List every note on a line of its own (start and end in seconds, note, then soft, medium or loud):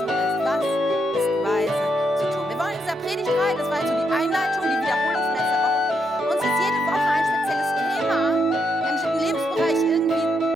0.07 0.59 A2 medium
0.07 0.61 E3 medium
0.07 0.62 C#4 medium
0.07 0.62 G4 medium
0.07 0.41 F#5 loud
0.07 0.36 F#6 medium
0.39 0.64 E5 medium
0.39 0.63 E6 medium
0.60 0.91 A2 soft
0.60 0.92 E3 medium
0.60 0.91 C#4 medium
0.60 0.89 G4 medium
0.60 1.13 C#5 loud
0.60 1.19 C#6 medium
0.90 1.13 E3 soft
0.90 1.14 C#4 soft
0.90 1.13 G4 soft
1.14 1.66 A2 medium
1.14 1.67 E3 soft
1.14 1.68 C#4 medium
1.14 1.68 G4 soft
1.14 1.42 B4 medium
1.14 1.47 B5 medium
1.45 1.68 A4 medium
1.45 1.66 A5 medium
1.67 2.19 A2 medium
1.67 2.20 D3 medium
1.67 2.21 A3 medium
1.67 2.21 F#4 medium
1.67 2.73 D5 loud
1.67 2.69 D6 medium
2.20 2.71 A2 medium
2.20 2.73 D3 medium
2.20 2.73 A3 soft
2.20 2.74 F#4 medium
2.72 3.03 A2 soft
2.72 3.04 D3 soft
2.72 3.03 A3 medium
2.72 3.02 F#4 medium
3.03 3.26 D3 soft
3.03 3.26 A3 soft
3.03 3.25 F#4 soft
3.25 3.77 G2 medium
3.25 3.80 D3 medium
3.25 3.79 B3 medium
3.25 3.80 E4 medium
3.25 3.54 B4 medium
3.25 3.58 B5 medium
3.56 3.80 D5 medium
3.56 3.80 D6 medium
3.79 4.09 G2 medium
3.79 4.10 D3 medium
3.79 4.09 B3 medium
3.79 4.07 E4 medium
3.79 4.09 E5 medium
3.79 4.08 E6 medium
4.08 4.32 D3 soft
4.08 4.32 B3 soft
4.08 4.31 E4 soft
4.08 4.16 E5 medium
4.08 4.29 E6 medium
4.30 4.62 G2 soft
4.30 4.63 D3 soft
4.30 4.62 B3 soft
4.30 4.59 G5 medium
4.30 4.60 G6 medium
4.35 4.61 E4 soft
4.62 4.85 D3 soft
4.62 4.85 B3 soft
4.62 4.84 E4 soft
4.62 4.85 G5 medium
4.62 4.82 G6 medium
4.82 5.36 A2 medium
4.82 5.37 F#3 medium
4.82 5.38 A3 medium
4.82 5.39 D4 medium
4.82 5.17 A5 medium
4.82 5.16 A6 medium
5.14 5.36 F#5 medium
5.14 5.36 F#6 medium
5.36 5.88 A2 medium
5.36 5.89 F#3 medium
5.36 5.90 A3 medium
5.36 5.92 D4 medium
5.36 5.91 F#5 loud
5.36 5.92 F#6 medium
5.89 6.20 A2 soft
5.89 6.20 F#3 soft
5.89 6.20 A3 soft
5.89 6.17 D4 soft
5.89 6.10 E5 medium
5.89 6.21 E6 medium
6.10 6.21 E5 medium
6.19 6.42 F#3 soft
6.19 6.42 A3 soft
6.19 6.41 D4 soft
6.19 6.42 D5 medium
6.19 6.43 D6 medium
6.40 6.93 G2 medium
6.40 6.94 D3 medium
6.40 6.95 B3 medium
6.40 6.95 D4 medium
6.40 6.95 B5 loud
6.40 6.97 B6 medium
6.93 7.25 G2 medium
6.93 7.25 D3 medium
6.93 7.26 B3 medium
6.93 7.24 D4 medium
6.93 7.45 A5 loud
6.93 7.46 A6 medium
7.25 7.46 D3 soft
7.25 7.47 B3 soft
7.25 7.47 D4 soft
7.44 7.77 G2 soft
7.44 7.98 G5 medium
7.44 7.97 G6 medium
7.48 7.78 D3 soft
7.48 7.77 B3 soft
7.48 7.75 D4 soft
7.76 8.00 D3 soft
7.76 8.00 B3 soft
7.76 7.99 D4 medium
7.95 8.52 E5 medium
7.95 8.03 F#6 medium
7.99 8.50 A2 medium
7.99 8.52 E3 medium
7.99 8.52 C#4 medium
7.99 8.54 E4 medium
7.99 8.31 E6 medium
8.32 8.53 E6 medium
8.50 8.82 A2 medium
8.50 8.83 E3 medium
8.50 8.82 C#4 medium
8.50 8.80 E4 medium
8.50 9.05 F#5 medium
8.50 8.82 F#6 medium
8.81 9.03 E3 soft
8.81 9.05 C#4 soft
8.81 9.04 E4 soft
8.81 9.07 F#6 medium
9.04 9.34 A2 soft
9.04 9.35 E3 soft
9.04 9.34 C#4 medium
9.04 9.33 E4 soft
9.04 9.35 E5 medium
9.04 9.36 E6 medium
9.33 9.56 E3 soft
9.33 9.57 C#4 soft
9.33 9.57 E4 soft
9.33 9.54 C#5 medium
9.33 9.58 C#6 medium
9.55 10.08 A2 medium
9.55 10.10 E3 medium
9.55 10.10 C#4 medium
9.55 9.84 A4 medium
9.55 9.87 A5 medium
9.59 10.12 E4 medium
10.09 10.40 A2 medium
10.09 10.40 E3 medium
10.09 10.41 C#4 medium
10.09 10.39 E4 medium
10.09 10.38 E5 loud
10.09 10.38 E6 medium
10.40 10.54 E3 soft
10.40 10.54 C#4 soft
10.40 10.54 E4 soft
10.40 10.54 E5 medium
10.40 10.54 E6 medium